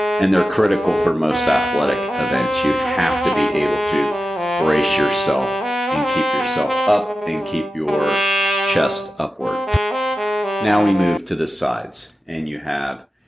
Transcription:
0.00 0.19 G#3 medium
0.34 0.51 G#3 medium
0.51 0.60 G#3 medium
0.58 0.86 G3 medium
0.84 1.09 G#3 medium
1.32 1.85 B3 loud
1.83 2.11 G3 medium
2.10 2.36 B3 medium
2.34 2.87 C4 loud
2.86 2.93 B3 medium
2.91 2.98 C4 medium
2.97 3.11 B3 loud
3.09 3.16 C4 medium
3.15 3.23 B3 medium
3.21 3.35 C4 loud
3.33 3.51 G#3 medium
3.51 3.62 G3 medium
3.60 4.13 G#3 medium
4.11 4.38 G3 medium
4.37 4.63 F3 medium
4.62 5.37 G3 loud
5.37 5.64 G3 medium
5.62 5.90 B3 medium
5.88 5.97 C4 loud
5.96 6.05 D4 medium
6.03 6.42 C4 loud
6.40 6.65 B3 medium
6.66 6.88 C4 medium
6.90 6.97 G#3 medium
6.98 7.04 G#3 medium
7.06 7.12 G#3 medium
7.15 7.20 G#3 medium
7.21 7.27 G#3 medium
7.29 7.43 G#3 medium
7.42 7.66 G3 medium
7.89 9.12 G3 loud
9.41 9.64 C4 medium
9.67 9.93 G#3 loud
9.92 10.16 C4 medium
10.17 10.45 G#3 medium
10.44 10.67 G3 medium
10.68 10.91 F3 medium
10.94 11.18 F3 medium

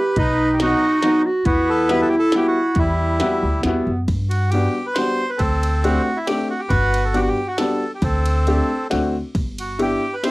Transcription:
0.00 0.20 G4 medium
0.00 0.17 B4 medium
0.16 0.73 B1 medium
0.16 0.59 D#4 medium
0.16 1.01 D#4 medium
0.16 0.55 B4 loud
0.16 kick medium
0.16 closed hi-hat soft
0.53 0.60 G4 medium
0.60 0.83 F#3 medium
0.60 0.83 B3 medium
0.60 1.22 D#4 medium
0.60 0.83 D#4 medium
0.60 0.83 F#4 medium
0.60 1.22 F#4 loud
0.60 snare medium
0.60 closed hi-hat soft
1.02 1.26 F#3 medium
1.02 1.26 B3 medium
1.02 1.28 D#4 medium
1.02 1.26 D#4 medium
1.02 1.26 F#4 medium
1.02 snare medium
1.02 closed hi-hat medium
1.26 1.47 F#4 medium
1.45 2.02 E2 medium
1.45 2.08 B3 medium
1.45 3.38 E4 medium
1.45 1.70 F#4 medium
1.45 kick medium
1.45 closed hi-hat soft
1.70 1.91 A4 medium
1.89 2.13 G3 medium
1.89 2.13 B3 medium
1.89 2.13 E4 medium
1.89 2.13 F#4 medium
1.89 2.01 B4 loud
1.89 snare medium
1.89 closed hi-hat soft
2.02 2.09 A4 medium
2.09 2.16 G4 medium
2.19 2.35 A4 loud
2.32 2.56 G3 medium
2.32 2.57 B3 medium
2.32 2.57 E4 medium
2.32 2.57 F#4 medium
2.32 snare medium
2.32 closed hi-hat soft
2.37 2.47 G4 medium
2.47 2.79 F#4 medium
2.75 3.20 E2 medium
2.75 3.61 G3 medium
2.75 3.62 E4 medium
2.75 kick medium
2.75 closed hi-hat soft
3.20 3.44 G3 medium
3.20 3.44 B3 medium
3.20 3.43 E4 medium
3.20 3.44 F#4 medium
3.20 snare medium
3.20 closed hi-hat soft
3.43 3.62 D2 medium
3.62 3.85 E2 medium
3.62 4.04 B3 medium
3.62 snare medium
3.62 closed hi-hat soft
3.66 3.89 G3 medium
3.66 3.89 B3 medium
3.66 3.89 E4 medium
3.66 3.89 F#4 medium
3.87 4.06 F#2 medium
4.08 4.66 G2 medium
4.08 kick medium
4.08 ride soft
4.29 4.50 F#4 medium
4.29 ride soft
4.50 4.76 G3 medium
4.50 4.77 B3 medium
4.50 4.77 F#4 medium
4.50 4.86 G4 medium
4.50 ride soft
4.54 4.77 D4 medium
4.87 4.97 B4 medium
4.94 5.21 G3 medium
4.94 5.21 B3 soft
4.94 5.21 D4 soft
4.94 5.30 C5 loud
4.94 snare medium
4.94 ride soft
4.98 5.21 F#4 medium
5.30 5.41 B4 medium
5.38 5.97 D2 medium
5.38 6.02 C4 medium
5.38 5.84 A4 medium
5.38 kick medium
5.38 ride soft
5.63 ride soft
5.84 6.08 A3 medium
5.84 6.08 C4 medium
5.84 6.07 D4 medium
5.84 6.18 F#4 medium
5.84 6.08 G4 medium
5.84 ride soft
6.17 6.28 E4 medium
6.27 6.51 A3 medium
6.27 6.51 C4 medium
6.27 6.51 D4 medium
6.27 6.48 G4 medium
6.27 6.51 G4 medium
6.27 snare medium
6.27 ride soft
6.50 6.61 F#4 medium
6.59 6.71 G4 medium
6.68 7.27 G1 loud
6.68 7.20 F#4 medium
6.68 7.04 B4 medium
6.68 kick medium
6.68 ride soft
6.94 ride soft
7.05 7.15 A4 medium
7.14 7.38 G3 medium
7.14 7.37 B3 medium
7.14 7.37 D4 medium
7.14 7.37 F#4 medium
7.14 7.23 G4 loud
7.14 ride soft
7.22 7.29 F#4 medium
7.28 7.48 G4 medium
7.48 7.58 F#4 medium
7.58 7.82 G3 medium
7.58 7.82 B3 medium
7.58 7.82 D4 medium
7.58 7.81 F#4 medium
7.58 7.92 A4 medium
7.58 snare medium
7.58 ride soft
7.95 8.04 G4 medium
8.02 8.59 D2 loud
8.02 8.87 C4 medium
8.02 8.87 A4 medium
8.02 kick medium
8.02 ride soft
8.26 ride medium
8.47 8.70 A3 medium
8.47 8.70 C4 medium
8.47 8.70 D4 medium
8.47 8.70 G4 medium
8.47 ride soft
8.90 9.20 D2 medium
8.90 9.14 A3 medium
8.90 9.14 C4 medium
8.90 9.13 D4 medium
8.90 9.14 F#4 medium
8.90 snare medium
8.90 ride soft
9.35 9.92 G1 medium
9.35 kick medium
9.35 ride soft
9.58 9.80 F#4 medium
9.58 ride medium
9.79 10.02 B3 medium
9.79 10.02 D4 medium
9.79 10.02 E4 medium
9.79 10.02 G4 medium
9.79 10.15 G4 loud
9.79 ride soft
10.14 10.24 B4 medium
10.23 10.30 B3 medium
10.23 10.30 D4 soft
10.23 10.30 E4 medium
10.23 10.30 G4 medium
10.23 10.30 C5 medium
10.23 snare medium
10.23 ride soft

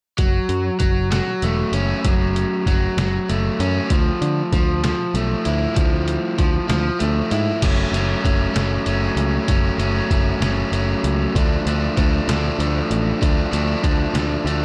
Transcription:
0.18 0.38 F#1 medium
0.18 0.78 F#3 medium
0.18 kick medium
0.18 closed hi-hat medium
0.49 0.69 F#2 medium
0.49 closed hi-hat medium
0.79 1.19 F#1 medium
0.79 1.10 F#3 medium
0.79 kick medium
0.79 closed hi-hat medium
1.11 2.04 F#3 medium
1.11 snare medium
1.11 closed hi-hat medium
1.42 1.62 E1 medium
1.42 3.29 A3 medium
1.42 closed hi-hat soft
1.72 1.92 F#1 medium
1.72 3.29 C#4 medium
1.72 closed hi-hat medium
2.05 2.44 F#1 medium
2.05 2.66 F#3 medium
2.05 kick loud
2.05 closed hi-hat medium
2.36 closed hi-hat medium
2.66 2.86 F#1 medium
2.66 2.98 F#3 medium
2.66 kick medium
2.66 closed hi-hat medium
2.97 3.17 F#1 medium
2.97 3.91 F#3 medium
2.97 snare medium
2.97 closed hi-hat medium
3.29 3.49 F#1 medium
3.29 5.15 A3 medium
3.29 closed hi-hat soft
3.59 3.79 F#2 medium
3.59 3.91 C#4 medium
3.59 closed hi-hat medium
3.90 4.10 D2 medium
3.90 4.52 F3 medium
3.90 kick medium
3.90 closed hi-hat medium
4.21 4.41 D3 medium
4.21 closed hi-hat medium
4.53 4.91 D2 medium
4.53 4.83 F3 medium
4.53 kick medium
4.53 closed hi-hat soft
4.84 5.73 F3 medium
4.84 snare medium
4.84 closed hi-hat medium
5.14 5.34 B1 medium
5.14 6.70 A3 medium
5.14 closed hi-hat soft
5.45 5.65 D2 medium
5.45 7.00 E4 medium
5.45 closed hi-hat medium
5.74 6.16 D2 medium
5.74 6.37 F3 medium
5.74 kick medium
5.74 closed hi-hat medium
6.08 closed hi-hat medium
6.38 6.58 D2 medium
6.38 6.67 F3 medium
6.38 kick medium
6.38 closed hi-hat medium
6.68 6.89 D2 medium
6.68 7.62 F3 medium
6.68 snare medium
6.68 closed hi-hat medium
6.99 7.20 D2 medium
6.99 7.62 A3 medium
6.99 closed hi-hat medium
7.31 7.51 G#2 medium
7.31 7.62 E4 medium
7.31 closed hi-hat medium
7.62 7.84 F#1 medium
7.62 7.93 F#3 medium
7.62 7.93 A3 medium
7.62 7.94 C#4 medium
7.62 kick medium
7.62 closed hi-hat medium
7.62 crash medium
7.92 8.13 F#1 medium
7.92 8.23 F#3 medium
7.92 8.23 A3 medium
7.92 8.23 C#4 medium
7.92 closed hi-hat medium
8.24 8.46 F#1 medium
8.24 8.53 F#3 medium
8.24 8.53 A3 medium
8.24 8.53 C#4 medium
8.24 kick medium
8.24 closed hi-hat soft
8.53 8.77 F#1 medium
8.53 8.85 F#3 medium
8.53 8.86 A3 medium
8.53 8.86 C#4 medium
8.53 snare loud
8.53 closed hi-hat medium
8.86 9.08 F#1 medium
8.86 9.47 F#3 medium
8.86 9.48 A3 medium
8.86 9.48 C#4 medium
8.86 closed hi-hat soft
9.16 9.37 C#2 medium
9.16 closed hi-hat medium
9.48 9.70 F#1 medium
9.48 9.77 F#3 medium
9.48 9.79 A3 medium
9.48 9.79 C#4 medium
9.48 kick medium
9.48 closed hi-hat medium
9.78 10.00 F#1 medium
9.78 10.09 F#3 medium
9.78 10.10 A3 medium
9.78 10.11 C#4 medium
9.78 closed hi-hat soft
10.10 10.32 F#1 medium
10.10 10.41 F#3 medium
10.10 10.41 A3 medium
10.10 10.42 C#4 medium
10.10 kick medium
10.10 closed hi-hat medium
10.40 10.62 F#1 medium
10.40 10.71 F#3 medium
10.40 10.73 A3 medium
10.40 10.73 C#4 medium
10.40 snare loud
10.40 closed hi-hat medium
10.72 10.93 F#1 medium
10.72 11.33 F#3 medium
10.72 11.36 A3 medium
10.72 11.34 C#4 medium
10.72 closed hi-hat medium
11.04 11.25 C#2 medium
11.04 closed hi-hat medium
11.35 11.56 D2 medium
11.35 11.66 F3 medium
11.35 11.66 A3 medium
11.35 11.66 D4 medium
11.35 kick loud
11.35 closed hi-hat medium
11.66 11.87 D2 medium
11.66 11.96 F3 medium
11.66 11.96 A3 medium
11.66 11.98 D4 medium
11.66 closed hi-hat medium
11.97 12.19 D2 medium
11.97 12.26 F3 medium
11.97 12.28 A3 medium
11.97 12.28 D4 medium
11.97 kick medium
11.97 closed hi-hat medium
12.28 12.49 D2 medium
12.28 12.57 F3 medium
12.28 12.59 A3 medium
12.28 12.58 D4 medium
12.28 snare loud
12.28 closed hi-hat medium
12.58 12.80 D2 medium
12.58 13.20 F3 medium
12.58 13.21 A3 medium
12.58 13.20 D4 medium
12.58 closed hi-hat medium
12.91 13.12 A1 medium
12.91 closed hi-hat medium
13.21 13.43 D2 medium
13.21 13.50 F3 medium
13.21 13.51 A3 medium
13.21 13.51 D4 medium
13.21 kick medium
13.21 closed hi-hat medium
13.51 13.74 D2 medium
13.51 13.82 F3 medium
13.51 13.83 A3 medium
13.51 13.82 D4 medium
13.51 closed hi-hat medium
13.83 14.05 D2 medium
13.83 14.13 F3 medium
13.83 14.14 A3 medium
13.83 14.14 D4 medium
13.83 kick medium
13.83 closed hi-hat soft
14.14 14.35 D2 medium
14.14 14.44 F3 medium
14.14 14.46 A3 medium
14.14 14.46 D4 medium
14.14 snare medium
14.14 closed hi-hat medium
14.45 14.65 D2 medium
14.45 14.65 F3 medium
14.45 14.65 A3 medium
14.45 14.65 D4 medium
14.45 closed hi-hat soft

